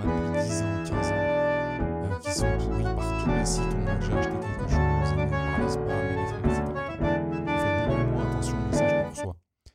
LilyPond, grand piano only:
\new Staff \with { instrumentName = "Grand piano" } { \clef bass \time 4/4 \key e \mixolydian \tempo 4 = 104 <e, e b d' gis'>4. <b,, b, e b d' gis'>4. <e, e b d' gis'>8 r8 | <a,, a, e a cis' fis'>4. <e,, e, e a cis' fis'>4. <a,, a, e a cis' fis'>8 r32 b,,32 c,32 cis,32 | <d, d a cis' fis'>4. <a,, a, d a cis' fis'>4. <d, d a cis' fis'>8 r8 | <e, d e gis b e'>4. <b,, b, d gis b e'>4. <e, d e gis b e'>8 r8 | }